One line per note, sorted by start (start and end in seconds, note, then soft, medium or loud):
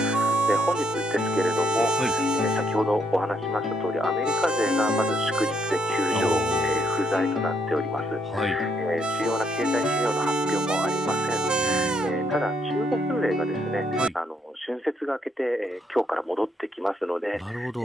0.00 1.16 A2 medium
0.00 0.54 E3 medium
0.00 2.17 C#4 medium
0.00 0.31 E4 medium
0.00 0.93 G4 medium
0.00 0.16 B4 medium
0.14 0.73 C#5 medium
0.31 1.16 E4 medium
0.55 1.77 E3 medium
0.74 0.96 A4 medium
0.93 1.56 G4 medium
0.93 1.15 B4 medium
1.16 2.37 A2 medium
1.16 1.78 E4 medium
1.16 2.98 A4 loud
1.56 2.39 G4 medium
1.78 3.00 E3 medium
1.78 2.79 E4 medium
2.18 2.42 C#4 medium
2.38 3.63 A2 medium
2.38 3.42 G4 medium
2.79 3.64 E4 medium
3.00 4.26 E3 medium
3.42 4.03 G4 medium
3.64 4.87 A2 medium
3.64 4.27 E4 medium
4.04 4.88 G4 medium
4.25 5.50 E3 medium
4.25 5.28 E4 medium
4.25 4.45 A4 medium
4.46 5.12 C5 medium
4.66 4.92 C#4 medium
4.88 6.11 A2 medium
4.88 5.89 G4 medium
5.10 5.29 E5 medium
5.28 6.11 E4 medium
5.28 5.53 C5 medium
5.50 6.73 E3 medium
5.50 5.72 G4 medium
5.71 7.52 A4 medium
5.89 6.50 G4 medium
6.12 7.32 A2 medium
6.12 6.73 E4 medium
6.51 7.33 G4 medium
6.74 7.96 E3 medium
6.74 7.33 E4 medium
7.14 7.33 C#4 medium
7.35 8.58 A2 medium
7.35 8.36 G4 medium
7.76 8.58 E4 medium
7.98 9.21 E3 medium
8.37 8.96 G4 medium
8.59 9.80 A2 medium
8.59 9.21 E4 medium
8.98 9.80 G4 medium
8.98 9.24 E5 medium
9.22 9.83 E3 medium
9.22 9.81 E4 medium
9.22 9.44 A4 medium
9.43 9.62 G4 medium
9.61 9.80 C#4 medium
9.61 9.83 A4 medium
9.83 12.28 D3 medium
9.83 10.84 F#4 medium
9.83 10.07 E5 medium
10.06 10.25 A4 medium
10.22 11.05 D4 medium
10.22 10.45 A4 medium
10.44 11.66 F#3 medium
10.44 10.65 A4 medium
10.67 10.86 E5 medium
10.84 11.43 F#4 medium
10.84 11.06 A4 medium
11.05 12.27 A2 medium
11.05 11.67 D4 medium
11.05 11.27 A4 medium
11.29 11.48 A4 medium
11.44 12.30 F#4 medium
11.49 12.08 C5 loud
11.67 12.27 F#3 medium
11.67 12.27 D4 medium
12.07 12.28 C4 medium
12.30 14.08 D3 medium
12.30 13.30 F#4 medium
12.70 13.54 D4 medium
12.92 14.08 F#3 medium
13.31 13.92 F#4 medium
13.54 14.08 A2 medium
13.54 14.08 D4 medium
13.93 14.08 F#4 medium
13.98 14.08 E5 loud